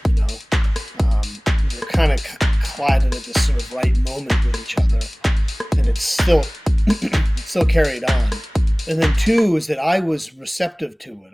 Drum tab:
HH |xxoxxxoxxxoxxxox|xxoxxxoxxxooxxox|xxoxxxoxxxoxxxox|xxoxxxoxxxooxxox|
CP |----x-------x---|----x-------x---|----x-------x---|----x-------x---|
SD |------r--------r|----------r-----|------r--------r|----------r-----|
BD |o---o---o---o---|o---o---o---o---|o---o---o---o---|o---o---o---o---|

HH |xxoxxxoxxxoxxxox|
CP |----x-------x---|
SD |------r--------r|
BD |o---o---o---o---|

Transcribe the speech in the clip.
You know, um, we were kind of collided at this sort of right moment with each other, and it's still still carried on. And then two is that I was receptive to it.